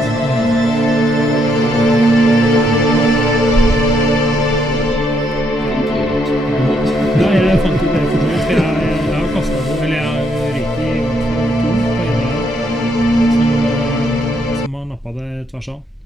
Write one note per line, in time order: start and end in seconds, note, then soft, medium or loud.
0.00 4.95 A#2 medium
0.00 4.95 D3 medium
0.00 4.95 D4 medium
0.00 14.66 C5 soft
0.00 1.43 E5 medium
0.00 4.97 A5 medium
0.00 4.97 A6 medium
0.05 4.96 A#3 medium
0.63 6.99 A4 medium
1.38 6.36 D5 medium
4.96 9.98 D2 medium
4.96 10.03 D3 medium
4.96 14.66 D3 medium
4.96 14.66 D4 medium
5.00 10.02 A3 medium
5.19 10.02 F#4 medium
5.62 12.05 E5 medium
10.02 14.66 A#1 medium
10.02 14.66 A#2 medium
10.15 14.66 A4 medium
10.48 14.66 A#3 medium
10.48 14.66 D5 medium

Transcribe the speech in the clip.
ja. Mm. Mm. Ja, Det virker som det har vært eh, melodien i dag. i hvert fall. Ja, det- I hvert fall for gjedde, Ja. fant vi ut. Ja. Ja. ja, jeg fant ut det for så vidt. Jeg, jeg, jeg har kastet, bo- Eller jeg har ryket i hvert fall to på gjedda i dag. Som, eh, som har nappa det tvers av.